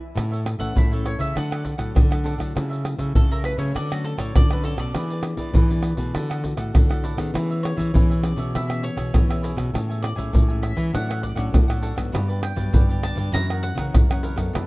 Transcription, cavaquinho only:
0.15 E4 A4 C#5 E5
0.31 A4 C#5 E5
0.45 muted cavaquinho stroke
0.59 A4 C#5 E5
0.76 E4 A4 C#5 E5
0.92 A4 C#5 E5
1.19 A4 C#5 E5
1.35 D4 A4 D5 F#5
1.51 A4 D5 F#5
1.65 muted cavaquinho stroke
1.78 A4 D5 F#5
2.11 A4 D5 F#5
2.24 D4 A4 D5 F#5
2.38 A4 D5 F#5
2.55 F#4 A4 C#5 E5
2.70 A4 C#5 E5
2.84 muted cavaquinho stroke
2.99 A4 C#5 E5
3.15 F#4 A4 C#5 E5
3.31 A4 C#5 E5
3.58 A4 C#5 E5
3.74 F#4 A4 C#5 D5
3.90 A4 C#5 D5
4.04 muted cavaquinho stroke
4.18 A4 C#5 D5
4.50 A4 C#5 D5
4.64 F#4 A4 C#5 D5
4.78 A4 C#5 D5
4.96 E4 G#4 B4 D5
5.11 G#4 B4 D5
5.24 muted cavaquinho stroke
5.38 G#4 B4 D5
5.55 E4 G#4 B4 D5
5.70 G#4 B4 D5
5.98 G#4 B4 D5
6.13 E4 A4 D5 F#5
6.30 A4 D5 F#5
6.43 muted cavaquinho stroke
6.57 A4 D5 F#5
6.89 A4 D5 F#5
7.04 E4 A4 D5 F#5
7.18 A4 D5 F#5
7.35 E4 G#4 C#5 E5
7.50 G#4 C#5 E5
7.63 muted cavaquinho stroke
7.77 G#4 C#5 E5
7.94 E4 G#4 C#5 E5
8.10 G#4 C#5 E5
8.38 G#4 C#5 E5
8.55 E4 G#4 C#5 E5
8.70 G#4 C#5 E5
8.83 muted cavaquinho stroke
8.97 G#4 C#5 E5
9.30 G#4 C#5 E5
9.42 E4 G#4 C#5 E5
9.58 G#4 C#5 E5
9.74 A4 C#5 E5 G#5
9.89 C#5 E5 G#5
10.02 muted cavaquinho stroke
10.16 C#5 E5 G#5
10.32 A4 C#5 E5 G#5
10.48 C#5 E5 G#5
10.77 C#5 E5 G#5
10.93 D4 A4 C#5 F#5
11.09 A4 C#5 F#5
11.22 muted cavaquinho stroke
11.36 A4 C#5 F#5
11.68 A4 C#5 F#5
11.82 D4 A4 C#5 F#5
11.96 A4 C#5 F#5
12.12 F#4 G4 B4 D5
12.28 G4 B4 D5
12.42 muted cavaquinho stroke
12.56 G4 B4 D5
12.73 F#4 G4 B4 D5
12.89 G4 B4 D5
13.17 G4 B4 D5
13.33 E4 A#4 C#5 F#5
13.50 A#4 C#5 F#5
13.64 muted cavaquinho stroke
13.78 A#4 C#5 F#5
14.11 A#4 C#5 F#5
14.23 E4 A#4 C#5 F#5
14.37 A#4 C#5 F#5
14.53 D4 A4 B4 D5

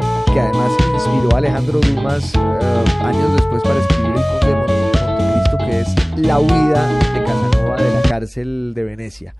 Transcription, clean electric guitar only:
0.02 muted clean electric guitar stroke
0.16 muted clean electric guitar stroke
0.27 A3 D#4 G#4
0.53 A3 D#4 G#4
0.68 A3 D#4 A4
0.79 muted clean electric guitar stroke
0.94 A3 D#4 A4
1.05 A3 D#4 G#4
1.19 muted clean electric guitar stroke
1.31 muted clean electric guitar stroke
1.45 A3 D#4 G#4
1.57 muted clean electric guitar stroke
1.71 muted clean electric guitar stroke
1.83 muted clean electric guitar stroke
1.97 A3 D#4 G#4
2.09 muted clean electric guitar stroke
2.23 muted clean electric guitar stroke
2.34 A3 E4 G#4
2.49 muted clean electric guitar stroke
2.60 muted clean electric guitar stroke
2.74 A3 E4 G#4
2.86 muted clean electric guitar stroke
3.00 A3 E4 G#4
3.12 A3 E4 A4
3.27 muted clean electric guitar stroke
3.38 muted clean electric guitar stroke
3.52 muted clean electric guitar stroke
3.64 A3 E4 A4
3.79 muted clean electric guitar stroke
3.90 muted clean electric guitar stroke
4.04 A3 E4 G#4
4.16 muted clean electric guitar stroke
4.30 muted clean electric guitar stroke
4.42 A3 E4 G#4
4.67 A3 E4 G#4
4.82 A3 E4 A4
4.93 muted clean electric guitar stroke
5.08 A3 E4 A4
5.19 A3 E4 G#4
5.34 muted clean electric guitar stroke
5.45 muted clean electric guitar stroke
5.60 A3 E4 G#4
5.72 muted clean electric guitar stroke
5.86 muted clean electric guitar stroke
5.98 muted clean electric guitar stroke
6.13 muted clean electric guitar stroke
6.24 A3 D#4 G#4
6.38 A3 D#4 A4
6.49 A3 D#4 G#4
6.64 muted clean electric guitar stroke
6.75 muted clean electric guitar stroke
6.90 A3 D#4 G#4
7.01 muted clean electric guitar stroke
7.14 A3 D#4 G#4
7.26 A3 D#4 A4
7.41 muted clean electric guitar stroke
7.52 muted clean electric guitar stroke
7.67 muted clean electric guitar stroke
7.77 A3 D#4 A4
7.93 muted clean electric guitar stroke
8.04 muted clean electric guitar stroke

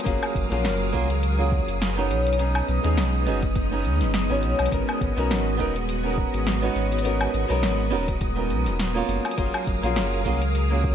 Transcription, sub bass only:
0.06 F#1
0.35 F#1
0.51 A#1
0.65 F#1
0.94 C#2
1.68 F#1
2.10 B1
2.68 B1
2.84 D#2
2.97 B1
3.26 F#1
3.85 D#2
4.01 F#1
4.31 G#1
4.44 B1
4.59 B1
4.72 G#1
5.01 G#1
5.17 B1
5.30 G#1
5.59 D#1
6.34 G#1
6.75 G#1
7.34 G#1
7.50 B1
7.62 G#1
7.91 D#1
8.50 B1
8.66 D#1
9.08 F#1
9.38 F#1
9.67 F#1
9.83 A#1
9.96 F#1
10.26 C#2

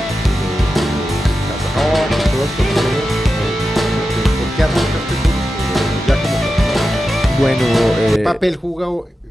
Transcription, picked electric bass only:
0.10 A1
0.25 G1
0.59 G1
0.75 D2
1.09 G1
1.25 G1
1.60 G1
1.76 G1
2.10 G1
2.26 A1
2.60 A1
2.75 A1
3.09 A1
3.25 A1
3.59 A1
3.76 A1
4.09 A1
4.26 C2
4.59 C2
4.76 G1
5.09 C2
5.25 C2
5.59 C2
5.75 G#1
6.09 A1
6.24 A1
6.59 A1
6.74 A1
7.07 A1
7.24 A1
7.58 A1
7.73 A1
8.08 A1

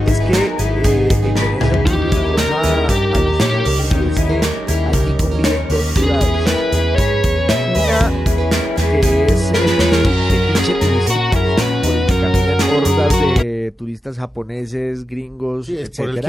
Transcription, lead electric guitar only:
1.86 G4
2.38 A#4
2.90 G4
3.42 G4
5.97 G#4
6.46 B4
6.96 C#5
7.49 E5
9.55 B4
9.93 A#4
10.06 A#4
10.59 G#4
11.10 F#4
11.36 A#4
11.62 B4
12.11 A#4
12.62 G#4
13.14 F#4
13.39 A#4

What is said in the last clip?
Es que eh, en Venecia ocurre una cosa alucinante y es que allí conviven dos ciudades. Una que es el fetiche turístico, Sí. por el que caminan hordas de turistas japoneses, gringos, Sí, es por el etcétera.